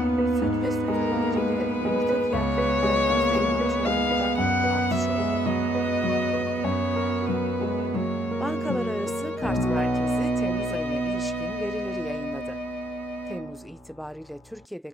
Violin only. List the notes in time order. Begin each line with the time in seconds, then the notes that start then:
0.89 A#4
1.37 B4
2.32 C#5
3.85 F5
4.37 F#5
4.91 E5
5.46 D#5
6.64 C#5
7.27 B4
7.95 C#5
9.42 D#5